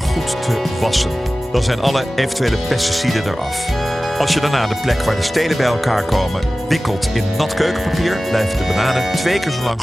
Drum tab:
CC |----------------|x---------------|--------------x-|----------------|
SH |xx-xxx-xxx-xxx-x|-xxxxx-xxx-xxx-x|xx-xxx-xxx-xxx-x|xx-xxxxxxxxxxx-x|
SD |-o--o-------o---|-o--o-------o---|-o--o-------o---|----o-------o---|
BD |o-----o-o-o-----|o-------o-------|o-------o-o---o-|--------o-------|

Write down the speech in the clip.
goed te wassen. Dan zijn alle eventuele pesticiden eraf. Als je daarna de plek waar de stelen bij elkaar komen wikkelt in nat keukenpapier, blijven de bananen twee keer zo lang